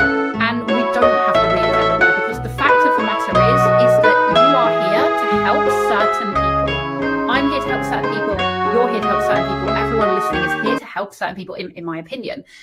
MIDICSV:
0, 0, Header, 1, 5, 480
1, 0, Start_track
1, 0, Tempo, 663717
1, 247, Time_signature, 6, 3, 24, 8
1, 7799, End_track
2, 0, Start_track
2, 0, Title_t, "Mandolin"
2, 0, Program_c, 0, 25
2, 0, Note_on_c, 0, 78, 87
2, 224, Note_off_c, 0, 78, 0
2, 494, Note_on_c, 0, 73, 84
2, 734, Note_off_c, 0, 73, 0
2, 737, Note_on_c, 0, 75, 82
2, 949, Note_off_c, 0, 75, 0
2, 973, Note_on_c, 0, 76, 93
2, 1018, Note_off_c, 0, 76, 0
2, 1038, Note_on_c, 0, 76, 63
2, 1075, Note_off_c, 0, 76, 0
2, 1083, Note_on_c, 0, 76, 77
2, 1122, Note_off_c, 0, 76, 0
2, 1131, Note_on_c, 0, 76, 63
2, 1170, Note_off_c, 0, 76, 0
2, 1179, Note_on_c, 0, 76, 75
2, 1231, Note_off_c, 0, 76, 0
2, 1254, Note_on_c, 0, 76, 76
2, 1295, Note_off_c, 0, 76, 0
2, 1312, Note_on_c, 0, 76, 80
2, 1351, Note_off_c, 0, 76, 0
2, 1370, Note_on_c, 0, 76, 52
2, 1408, Note_off_c, 0, 76, 0
2, 1452, Note_on_c, 0, 78, 93
2, 1664, Note_off_c, 0, 78, 0
2, 1868, Note_on_c, 0, 73, 61
2, 1919, Note_off_c, 0, 73, 0
2, 1942, Note_on_c, 0, 71, 88
2, 2151, Note_off_c, 0, 71, 0
2, 2165, Note_on_c, 0, 73, 77
2, 2404, Note_off_c, 0, 73, 0
2, 2422, Note_on_c, 0, 75, 107
2, 2905, Note_off_c, 0, 75, 0
2, 2919, Note_on_c, 0, 71, 81
2, 3119, Note_off_c, 0, 71, 0
2, 3149, Note_on_c, 0, 76, 108
2, 4318, Note_off_c, 0, 76, 0
2, 4339, Note_on_c, 0, 76, 77
2, 4557, Note_off_c, 0, 76, 0
2, 4595, Note_on_c, 0, 75, 83
2, 4824, Note_off_c, 0, 75, 0
2, 4827, Note_on_c, 0, 73, 84
2, 5043, Note_off_c, 0, 73, 0
2, 5076, Note_on_c, 0, 72, 68
2, 5286, Note_off_c, 0, 72, 0
2, 5318, Note_on_c, 0, 73, 76
2, 5556, Note_off_c, 0, 73, 0
2, 5558, Note_on_c, 0, 68, 63
2, 5768, Note_off_c, 0, 68, 0
2, 5811, Note_on_c, 0, 72, 65
2, 6015, Note_off_c, 0, 72, 0
2, 6066, Note_on_c, 0, 73, 92
2, 6524, Note_off_c, 0, 73, 0
2, 6526, Note_on_c, 0, 75, 74
2, 6754, Note_off_c, 0, 75, 0
2, 6767, Note_on_c, 0, 76, 80
2, 6979, Note_off_c, 0, 76, 0
2, 6998, Note_on_c, 0, 76, 80
2, 7231, Note_off_c, 0, 76, 0
2, 7239, Note_on_c, 0, 75, 74
2, 7447, Note_off_c, 0, 75, 0
2, 7470, Note_on_c, 0, 73, 81
2, 7689, Note_off_c, 0, 73, 0
2, 7710, Note_on_c, 0, 72, 83
2, 7799, Note_off_c, 0, 72, 0
2, 7799, End_track
3, 0, Start_track
3, 0, Title_t, "Nylon-string guitar"
3, 0, Program_c, 1, 24
3, 5, Note_on_c, 1, 61, 51
3, 10, Note_on_c, 1, 64, 49
3, 12, Note_on_c, 1, 71, 50
3, 197, Note_off_c, 1, 61, 0
3, 198, Note_off_c, 1, 64, 0
3, 200, Note_off_c, 1, 71, 0
3, 243, Note_on_c, 1, 57, 72
3, 488, Note_on_c, 1, 66, 59
3, 493, Note_on_c, 1, 69, 48
3, 499, Note_on_c, 1, 73, 62
3, 711, Note_off_c, 1, 57, 0
3, 720, Note_off_c, 1, 69, 0
3, 722, Note_off_c, 1, 66, 0
3, 727, Note_off_c, 1, 73, 0
3, 730, Note_on_c, 1, 66, 49
3, 731, Note_on_c, 1, 69, 46
3, 736, Note_on_c, 1, 73, 53
3, 968, Note_on_c, 1, 52, 72
3, 1109, Note_off_c, 1, 66, 0
3, 1109, Note_off_c, 1, 69, 0
3, 1113, Note_off_c, 1, 73, 0
3, 1206, Note_on_c, 1, 66, 54
3, 1211, Note_on_c, 1, 69, 52
3, 1216, Note_on_c, 1, 73, 61
3, 1426, Note_off_c, 1, 66, 0
3, 1427, Note_off_c, 1, 52, 0
3, 1428, Note_off_c, 1, 69, 0
3, 1430, Note_off_c, 1, 73, 0
3, 1434, Note_on_c, 1, 66, 51
3, 1439, Note_on_c, 1, 69, 41
3, 1439, Note_on_c, 1, 73, 50
3, 1624, Note_off_c, 1, 66, 0
3, 1625, Note_off_c, 1, 69, 0
3, 1627, Note_off_c, 1, 73, 0
3, 1667, Note_on_c, 1, 59, 72
3, 1908, Note_on_c, 1, 69, 64
3, 1910, Note_off_c, 1, 59, 0
3, 1913, Note_on_c, 1, 71, 59
3, 1915, Note_on_c, 1, 75, 61
3, 2140, Note_off_c, 1, 69, 0
3, 2144, Note_off_c, 1, 71, 0
3, 2147, Note_off_c, 1, 75, 0
3, 2149, Note_on_c, 1, 69, 59
3, 2153, Note_on_c, 1, 71, 52
3, 2156, Note_on_c, 1, 75, 62
3, 2392, Note_on_c, 1, 54, 71
3, 2538, Note_off_c, 1, 69, 0
3, 2541, Note_off_c, 1, 71, 0
3, 2543, Note_off_c, 1, 75, 0
3, 2639, Note_on_c, 1, 69, 54
3, 2643, Note_on_c, 1, 71, 54
3, 2645, Note_on_c, 1, 75, 63
3, 2861, Note_off_c, 1, 54, 0
3, 2867, Note_off_c, 1, 69, 0
3, 2869, Note_off_c, 1, 71, 0
3, 2872, Note_off_c, 1, 75, 0
3, 2875, Note_on_c, 1, 69, 46
3, 2879, Note_on_c, 1, 71, 42
3, 2881, Note_on_c, 1, 75, 56
3, 3065, Note_off_c, 1, 69, 0
3, 3066, Note_off_c, 1, 71, 0
3, 3068, Note_off_c, 1, 75, 0
3, 3116, Note_on_c, 1, 52, 80
3, 3353, Note_on_c, 1, 64, 55
3, 3357, Note_on_c, 1, 68, 58
3, 3358, Note_on_c, 1, 71, 62
3, 3585, Note_off_c, 1, 52, 0
3, 3589, Note_off_c, 1, 64, 0
3, 3595, Note_off_c, 1, 68, 0
3, 3596, Note_off_c, 1, 71, 0
3, 3598, Note_on_c, 1, 64, 53
3, 3603, Note_on_c, 1, 68, 50
3, 3606, Note_on_c, 1, 71, 57
3, 3790, Note_off_c, 1, 64, 0
3, 3794, Note_off_c, 1, 68, 0
3, 3794, Note_off_c, 1, 71, 0
3, 3839, Note_on_c, 1, 56, 62
3, 4088, Note_on_c, 1, 66, 48
3, 4092, Note_on_c, 1, 68, 45
3, 4096, Note_on_c, 1, 72, 62
3, 4314, Note_off_c, 1, 56, 0
3, 4317, Note_off_c, 1, 66, 0
3, 4321, Note_off_c, 1, 68, 0
3, 4324, Note_off_c, 1, 72, 0
3, 4326, Note_on_c, 1, 66, 46
3, 4329, Note_on_c, 1, 68, 41
3, 4336, Note_on_c, 1, 72, 57
3, 4519, Note_off_c, 1, 66, 0
3, 4521, Note_off_c, 1, 68, 0
3, 4523, Note_off_c, 1, 72, 0
3, 4566, Note_on_c, 1, 49, 64
3, 4813, Note_on_c, 1, 52, 46
3, 4813, Note_on_c, 1, 61, 53
3, 4818, Note_on_c, 1, 68, 57
3, 5038, Note_off_c, 1, 49, 0
3, 5043, Note_off_c, 1, 61, 0
3, 5051, Note_off_c, 1, 68, 0
3, 5051, Note_on_c, 1, 61, 49
3, 5059, Note_on_c, 1, 68, 44
3, 5193, Note_off_c, 1, 52, 0
3, 5289, Note_on_c, 1, 56, 54
3, 5437, Note_off_c, 1, 61, 0
3, 5442, Note_off_c, 1, 68, 0
3, 5534, Note_on_c, 1, 49, 55
3, 5537, Note_on_c, 1, 52, 45
3, 5542, Note_on_c, 1, 68, 58
3, 5757, Note_off_c, 1, 56, 0
3, 5771, Note_off_c, 1, 68, 0
3, 5771, Note_on_c, 1, 61, 44
3, 5779, Note_on_c, 1, 68, 47
3, 5915, Note_off_c, 1, 49, 0
3, 5917, Note_off_c, 1, 52, 0
3, 5962, Note_off_c, 1, 61, 0
3, 5967, Note_off_c, 1, 68, 0
3, 6008, Note_on_c, 1, 54, 64
3, 6252, Note_on_c, 1, 66, 55
3, 6257, Note_on_c, 1, 68, 49
3, 6260, Note_on_c, 1, 69, 62
3, 6480, Note_off_c, 1, 54, 0
3, 6483, Note_off_c, 1, 66, 0
3, 6485, Note_off_c, 1, 68, 0
3, 6491, Note_on_c, 1, 66, 49
3, 6495, Note_on_c, 1, 57, 50
3, 6497, Note_on_c, 1, 68, 41
3, 6639, Note_off_c, 1, 69, 0
3, 6729, Note_on_c, 1, 49, 59
3, 6879, Note_off_c, 1, 66, 0
3, 6880, Note_off_c, 1, 68, 0
3, 6881, Note_off_c, 1, 57, 0
3, 6971, Note_on_c, 1, 66, 50
3, 6975, Note_on_c, 1, 68, 47
3, 6980, Note_on_c, 1, 57, 58
3, 7198, Note_off_c, 1, 49, 0
3, 7209, Note_off_c, 1, 66, 0
3, 7214, Note_off_c, 1, 68, 0
3, 7218, Note_on_c, 1, 66, 44
3, 7223, Note_on_c, 1, 68, 43
3, 7224, Note_on_c, 1, 69, 51
3, 7357, Note_off_c, 1, 57, 0
3, 7405, Note_off_c, 1, 66, 0
3, 7408, Note_off_c, 1, 68, 0
3, 7409, Note_off_c, 1, 69, 0
3, 7446, Note_on_c, 1, 51, 64
3, 7687, Note_on_c, 1, 61, 54
3, 7690, Note_on_c, 1, 63, 50
3, 7691, Note_on_c, 1, 67, 56
3, 7799, Note_off_c, 1, 51, 0
3, 7799, Note_off_c, 1, 61, 0
3, 7799, Note_off_c, 1, 63, 0
3, 7799, Note_off_c, 1, 67, 0
3, 7799, End_track
4, 0, Start_track
4, 0, Title_t, "Accordion"
4, 0, Program_c, 2, 21
4, 0, Note_on_c, 2, 69, 83
4, 225, Note_off_c, 2, 69, 0
4, 497, Note_on_c, 2, 64, 67
4, 713, Note_off_c, 2, 64, 0
4, 726, Note_on_c, 2, 66, 79
4, 944, Note_off_c, 2, 66, 0
4, 969, Note_on_c, 2, 69, 80
4, 1412, Note_off_c, 2, 69, 0
4, 1450, Note_on_c, 2, 69, 84
4, 1663, Note_off_c, 2, 69, 0
4, 1883, Note_on_c, 2, 64, 47
4, 1924, Note_off_c, 2, 64, 0
4, 1932, Note_on_c, 2, 63, 67
4, 2146, Note_off_c, 2, 63, 0
4, 2171, Note_on_c, 2, 64, 87
4, 2384, Note_off_c, 2, 64, 0
4, 2420, Note_on_c, 2, 66, 81
4, 2861, Note_off_c, 2, 66, 0
4, 2911, Note_on_c, 2, 63, 85
4, 3115, Note_off_c, 2, 63, 0
4, 3128, Note_on_c, 2, 68, 99
4, 4308, Note_off_c, 2, 68, 0
4, 4341, Note_on_c, 2, 68, 65
4, 4558, Note_off_c, 2, 68, 0
4, 4584, Note_on_c, 2, 68, 67
4, 4807, Note_off_c, 2, 68, 0
4, 4827, Note_on_c, 2, 64, 48
4, 5043, Note_off_c, 2, 64, 0
4, 5056, Note_on_c, 2, 63, 66
4, 5275, Note_off_c, 2, 63, 0
4, 5306, Note_on_c, 2, 64, 70
4, 5527, Note_off_c, 2, 64, 0
4, 5554, Note_on_c, 2, 60, 66
4, 5766, Note_off_c, 2, 60, 0
4, 5799, Note_on_c, 2, 63, 65
4, 6008, Note_off_c, 2, 63, 0
4, 6037, Note_on_c, 2, 66, 72
4, 6480, Note_off_c, 2, 66, 0
4, 6535, Note_on_c, 2, 66, 77
4, 6737, Note_off_c, 2, 66, 0
4, 6751, Note_on_c, 2, 68, 78
4, 6970, Note_off_c, 2, 68, 0
4, 7004, Note_on_c, 2, 68, 82
4, 7211, Note_off_c, 2, 68, 0
4, 7243, Note_on_c, 2, 66, 72
4, 7449, Note_off_c, 2, 66, 0
4, 7469, Note_on_c, 2, 67, 77
4, 7689, Note_off_c, 2, 67, 0
4, 7708, Note_on_c, 2, 63, 59
4, 7799, Note_off_c, 2, 63, 0
4, 7799, End_track
5, 0, Start_track
5, 0, Title_t, "Upright bass"
5, 0, Program_c, 3, 32
5, 250, Note_on_c, 3, 33, 86
5, 408, Note_off_c, 3, 33, 0
5, 971, Note_on_c, 3, 33, 97
5, 1430, Note_off_c, 3, 33, 0
5, 1689, Note_on_c, 3, 35, 87
5, 1843, Note_off_c, 3, 35, 0
5, 2401, Note_on_c, 3, 35, 101
5, 2867, Note_off_c, 3, 35, 0
5, 3117, Note_on_c, 3, 40, 96
5, 3276, Note_off_c, 3, 40, 0
5, 3850, Note_on_c, 3, 32, 92
5, 4321, Note_off_c, 3, 32, 0
5, 4577, Note_on_c, 3, 37, 88
5, 4890, Note_off_c, 3, 37, 0
5, 5064, Note_on_c, 3, 32, 63
5, 5215, Note_off_c, 3, 32, 0
5, 5299, Note_on_c, 3, 32, 86
5, 5764, Note_off_c, 3, 32, 0
5, 6018, Note_on_c, 3, 42, 97
5, 6331, Note_off_c, 3, 42, 0
5, 6503, Note_on_c, 3, 37, 69
5, 6654, Note_off_c, 3, 37, 0
5, 6736, Note_on_c, 3, 37, 93
5, 7201, Note_off_c, 3, 37, 0
5, 7458, Note_on_c, 3, 39, 88
5, 7769, Note_off_c, 3, 39, 0
5, 7799, End_track
0, 0, End_of_file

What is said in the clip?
and we don't have to reinvent the wheel because the fact of the matter is is that you are here to help certain people. I'm here to help certain people. You're here to help certain people. Everyone listening is here to help certain people in, in my opinion.